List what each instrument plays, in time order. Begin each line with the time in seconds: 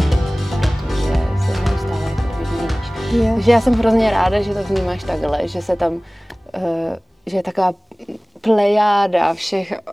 0.11 analog synth bass G1, electric grand piano F3 B3 D4 G4, clean electric guitar B3 F4 G4, analog synth pad G4 F5 B5, kick, closed hi-hat, crash
0.26 closed hi-hat
0.38 open hi-hat
0.51 analog synth bass G1, clean electric guitar B3 F4 A4, closed hi-hat
0.63 kick, clap, closed hi-hat
0.89 analog synth bass G1, electric grand piano F3 B3 D4 G4, muted clean electric guitar stroke, open hi-hat
1.03 muted clean electric guitar stroke, closed hi-hat
1.15 kick, closed hi-hat
1.29 analog synth bass G2
1.41 open hi-hat
1.55 analog synth bass G1, clap, closed hi-hat
1.66 clean electric guitar B3 F4 G4, kick, clap, closed hi-hat
1.81 analog synth bass G1
1.93 open hi-hat
2.06 muted clean electric guitar stroke, closed hi-hat
2.18 analog synth bass G1, electric grand piano F3 B3 D4 G4, clean electric guitar B3 F4 G4, kick, closed hi-hat
2.33 closed hi-hat
2.44 open hi-hat
2.58 analog synth bass G1, clean electric guitar B3 F4 G4, closed hi-hat
2.70 kick, clap, closed hi-hat
2.95 analog synth bass G1, electric grand piano F3 B3 D4 G4, muted clean electric guitar stroke, open hi-hat
3.10 muted clean electric guitar stroke, kick, closed hi-hat
3.22 kick, closed hi-hat
3.37 analog synth bass G2
3.48 open hi-hat
3.62 analog synth bass G1, closed hi-hat
3.73 clean electric guitar B3 F4 A4, kick, clap, closed hi-hat
3.88 analog synth bass G1
3.99 electric grand piano F3 B3 D4 G4, open hi-hat
4.13 muted clean electric guitar stroke, closed hi-hat
4.25 analog synth bass G1, clean electric guitar B3 F4 G4, analog synth pad G5, kick, closed hi-hat
4.39 closed hi-hat
4.51 open hi-hat
4.64 analog synth bass G1, clean electric guitar B3 F4 G4, closed hi-hat
4.76 kick, clap, closed hi-hat
5.02 analog synth bass G1, electric grand piano F3 B3 D4 G4, muted clean electric guitar stroke, open hi-hat
5.16 muted clean electric guitar stroke, closed hi-hat
5.29 kick, closed hi-hat
5.43 analog synth bass G2
5.55 open hi-hat
5.69 analog synth bass G1, clap, closed hi-hat
5.80 clean electric guitar B3 F4 G4, kick, clap, closed hi-hat
5.95 analog synth bass G1
6.07 open hi-hat
6.20 muted clean electric guitar stroke, closed hi-hat
6.31 analog synth bass G1, electric grand piano F3 B3 D4 G4, clean electric guitar B3 F4 G4, kick, closed hi-hat
6.46 closed hi-hat
6.58 open hi-hat
6.72 analog synth bass G1, clean electric guitar B3 F4 G4, closed hi-hat
6.84 kick, clap, closed hi-hat
6.98 closed hi-hat
7.09 analog synth bass G1, electric grand piano F3 B3 D4 G4, muted clean electric guitar stroke, open hi-hat
7.24 muted clean electric guitar stroke, kick, closed hi-hat
7.36 kick, closed hi-hat
7.50 analog synth bass G2
7.61 open hi-hat
7.76 analog synth bass G1, closed hi-hat
7.87 clean electric guitar B3 F4 G4, kick, clap, closed hi-hat
8.01 analog synth bass G1
8.13 electric grand piano F3 B3 D4 G4, open hi-hat
8.27 muted clean electric guitar stroke, closed hi-hat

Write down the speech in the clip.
protože se neustále jako kdyby měníš. je. Takže já jsem hrozně ráda, že to vnímáš takhle, že se tam, eh, že je taková plejáda všech